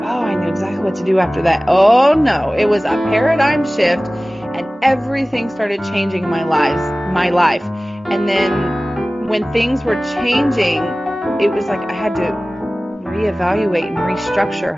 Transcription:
0.00 0.18 F#3 soft
0.00 0.14 A3 medium
0.00 0.18 C4 soft
0.00 0.19 D4 medium
0.21 1.96 F3 medium
0.21 0.77 B3 medium
0.21 1.96 D4 medium
0.33 0.72 G2 medium
0.78 1.09 G3 medium
0.78 1.09 B3 soft
0.78 1.09 F4 medium
1.23 1.62 D2 medium
1.69 1.99 G3 soft
1.69 2.00 B3 soft
1.69 2.00 F4 medium
2.13 2.52 D2 medium
2.57 2.90 F#3 medium
2.57 2.64 C4 medium
2.57 2.91 D4 medium
2.88 3.77 A3 medium
2.88 3.50 C4 medium
2.88 3.52 E4 loud
3.04 3.44 A1 medium
3.47 3.81 F#3 soft
3.47 3.50 D4 medium
3.51 3.77 C4 soft
3.51 3.82 D4 medium
3.79 4.41 C4 medium
3.83 4.40 F#3 medium
3.83 5.60 A3 medium
3.97 4.35 A1 medium
4.42 4.73 F#3 medium
4.42 4.73 C4 soft
4.42 4.73 D4 medium
4.87 5.26 A1 medium
5.33 5.63 F#3 soft
5.33 5.63 C4 soft
5.33 5.64 D4 soft
5.78 6.17 G2 medium
6.23 6.54 G3 medium
6.23 6.54 B3 soft
6.23 6.53 F4 medium
6.54 7.41 D4 medium
6.54 7.14 F4 medium
6.54 7.11 A4 loud
6.70 7.08 D2 medium
7.14 7.46 G3 soft
7.14 7.46 B3 soft
7.14 7.44 F4 medium
7.14 7.45 G4 medium
7.45 7.50 F4 medium
7.61 7.99 G#2 medium
8.05 8.36 G#3 soft
8.05 8.36 B3 soft
8.05 8.35 F4 medium
8.36 8.95 B3 medium
8.36 8.96 F4 medium
8.36 8.92 G#4 loud
8.51 8.90 D2 medium
8.51 8.90 D3 medium
8.96 9.28 G#3 soft
8.96 9.28 B3 soft
8.96 9.26 F4 medium
8.96 9.03 G4 medium
9.28 9.33 F4 medium
9.42 9.81 D2 medium
9.87 10.18 F#3 medium
9.87 10.18 C4 soft
9.87 10.17 D4 medium
10.16 10.21 F#4 medium
10.32 10.72 A1 medium
10.32 10.78 C4 medium
10.32 10.75 F#4 medium
10.32 10.39 A4 medium
10.62 10.78 G4 medium
10.76 11.09 F#3 soft
10.76 11.10 C4 soft
10.76 11.10 D4 medium
10.76 11.05 F#4 medium
11.06 11.23 F#4 medium
11.22 11.62 F#2 medium
11.22 11.50 E4 medium
11.26 11.67 A3 medium
11.26 12.11 C4 medium
11.53 11.67 G4 medium
11.68 11.99 F#3 soft
11.68 12.00 A3 soft
11.68 11.96 E4 medium
11.68 11.99 F#4 medium
11.97 12.12 E4 medium
12.14 12.53 B1 medium
12.14 12.59 D#4 medium
12.19 12.58 G3 soft
12.19 12.58 A3 soft
12.60 12.91 G3 soft
12.60 12.91 A3 soft
12.60 12.91 B3 soft
12.60 12.91 D#4 medium
13.05 13.44 E2 medium
13.05 13.44 E3 medium
13.50 13.81 E3 soft
13.50 13.81 G3 soft
13.50 13.81 D4 medium
13.54 13.61 E4 medium
13.82 13.97 G4 medium
13.95 14.35 B1 medium
13.95 14.34 B2 medium
13.95 14.40 D4 medium
13.95 14.24 A4 medium
14.26 14.40 B4 medium
14.41 14.67 E3 soft
14.41 14.67 G3 soft
14.41 14.67 D4 medium
14.41 14.67 G4 medium

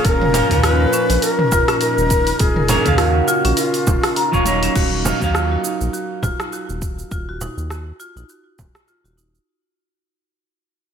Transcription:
0.00 4.71 A#2 medium
0.00 0.30 F3 medium
0.00 0.31 A#3 medium
0.00 0.31 C#4 medium
0.00 4.71 C#4 medium
0.00 0.31 F4 loud
0.05 0.42 D#1 loud
0.05 4.71 D#4 medium
0.05 0.21 A#4 medium
0.05 0.64 A#4 loud
0.05 kick loud
0.05 open hi-hat medium
0.05 cabasa soft
0.22 mid tom medium
0.32 0.46 F3 medium
0.32 0.46 A#3 medium
0.32 0.47 C#4 medium
0.32 0.47 F4 medium
0.32 open hi-hat medium
0.32 frame drum medium
0.32 cabasa medium
0.49 0.86 D#2 medium
0.49 2.66 A#2 loud
0.49 2.65 F3 loud
0.49 2.67 C#4 medium
0.49 2.67 F4 loud
0.49 kick medium
0.49 mid tom medium
0.49 open hi-hat soft
0.49 cabasa soft
0.64 0.79 F4 medium
0.64 1.24 B4 loud
0.64 cross-stick medium
0.64 open hi-hat medium
0.64 cabasa soft
0.80 0.88 A#4 medium
0.93 1.09 C#4 medium
0.93 cabasa medium
1.10 1.18 A#1 loud
1.10 open hi-hat soft
1.10 cabasa soft
1.22 1.39 A#4 medium
1.22 1.80 A#4 loud
1.22 open hi-hat medium
1.22 cabasa soft
1.39 mid tom medium
1.52 1.63 D#1 medium
1.52 1.68 F4 loud
1.52 kick loud
1.52 frame drum medium
1.52 cabasa medium
1.68 1.81 C#4 medium
1.68 cross-stick medium
1.68 open hi-hat soft
1.68 cabasa soft
1.81 2.42 A#4 loud
1.81 1.97 A#4 medium
1.81 open hi-hat soft
1.81 cabasa soft
1.98 2.33 D#1 loud
1.98 cabasa soft
2.10 kick loud
2.10 open hi-hat soft
2.10 cabasa medium
2.27 open hi-hat soft
2.27 cabasa soft
2.39 2.78 D#1 loud
2.39 2.55 F4 medium
2.39 3.00 G#4 loud
2.39 kick loud
2.39 open hi-hat medium
2.39 cabasa soft
2.56 2.64 A#4 medium
2.56 mid tom medium
2.68 2.83 F3 loud
2.68 2.84 A#3 medium
2.68 2.85 C#4 medium
2.68 2.84 C#4 medium
2.68 2.84 A#4 loud
2.68 open hi-hat medium
2.68 frame drum medium
2.68 cabasa medium
2.84 3.22 D#2 medium
2.84 4.29 C#3 medium
2.84 4.29 A#3 medium
2.84 4.30 C#4 loud
2.84 4.31 F5 loud
2.84 kick medium
2.84 mid tom medium
2.84 open hi-hat soft
2.84 cabasa soft
2.98 3.59 F#4 loud
2.98 3.15 A#4 medium
2.98 cross-stick medium
2.98 open hi-hat medium
2.98 cabasa soft
3.28 3.44 F4 loud
3.28 cabasa medium
3.45 3.53 A#1 loud
3.45 3.57 C#4 medium
3.45 open hi-hat soft
3.45 cabasa soft
3.57 4.46 F4 medium
3.57 3.73 A#4 medium
3.57 open hi-hat medium
3.57 cabasa soft
3.74 open hi-hat soft
3.74 cabasa soft
3.87 3.99 D#1 medium
3.87 kick loud
3.87 frame drum medium
3.87 cabasa medium
4.04 cross-stick medium
4.04 open hi-hat soft
4.04 cabasa soft
4.16 4.32 A#5 medium
4.16 open hi-hat medium
4.16 cabasa soft
4.32 4.69 D#1 medium
4.32 4.42 F3 loud
4.32 4.43 A#3 medium
4.32 4.43 C#4 loud
4.32 4.43 F4 loud
4.32 4.45 C#6 medium
4.32 kick medium
4.32 cabasa soft
4.45 5.01 F#3 loud
4.45 5.02 A#3 medium
4.45 5.02 D#4 medium
4.45 5.02 F4 loud
4.45 4.62 C#5 medium
4.45 open hi-hat soft
4.45 cabasa medium
4.63 4.75 C#4 medium
4.63 open hi-hat soft
4.63 cabasa soft
4.76 5.13 D#1 loud
4.76 4.91 F#4 medium
4.76 kick loud
4.76 crash medium
4.76 cabasa soft
5.04 5.17 F#3 medium
5.04 5.18 A#3 medium
5.04 5.18 D#4 medium
5.04 5.18 F4 medium
5.04 frame drum medium
5.04 cabasa medium
5.20 5.57 D#2 medium
5.20 7.36 F#3 loud
5.20 7.37 A#3 medium
5.20 7.38 D#4 medium
5.20 7.38 F5 loud
5.20 kick medium
5.20 cabasa soft
5.35 5.50 F4 medium
5.35 cross-stick medium
5.35 cabasa soft
5.51 5.58 F#4 medium
5.64 5.80 D#4 medium
5.64 cabasa medium
5.81 5.89 A#1 loud
5.81 cabasa soft
5.93 6.09 F#4 medium
5.93 cabasa soft
6.23 6.34 D#1 medium
6.23 6.39 F4 medium
6.23 kick loud
6.23 frame drum medium
6.23 cabasa medium
6.40 6.52 D#4 medium
6.40 cross-stick medium
6.40 cabasa soft
6.53 6.68 F#4 medium
6.53 cabasa soft
6.69 7.04 D#1 medium
6.69 cabasa soft
6.82 kick loud
6.82 cabasa medium
6.99 cabasa soft
7.11 7.49 D#1 loud
7.11 7.26 F4 medium
7.11 kick loud
7.11 cabasa soft
7.29 7.35 F#4 medium
7.41 7.57 D#4 medium
7.41 frame drum medium
7.41 cabasa medium
7.57 7.92 D#2 medium
7.57 cabasa soft
7.70 7.86 F#4 medium
7.70 cross-stick medium
7.70 cabasa soft
8.00 8.15 F4 medium
8.00 cabasa medium
8.16 8.24 A#1 loud
8.16 8.28 D#4 medium
8.16 cabasa soft
8.29 8.45 F#4 medium
8.29 cabasa soft
8.59 8.69 D#1 medium
8.59 kick loud
8.59 frame drum medium
8.59 cabasa medium
8.75 cross-stick medium
8.75 cabasa soft
8.88 9.03 F4 medium
8.88 cabasa soft
9.04 9.39 D#1 medium
9.04 9.11 F#4 medium
9.04 cabasa soft
9.17 9.33 D#4 medium
9.17 cabasa medium
9.35 cabasa soft

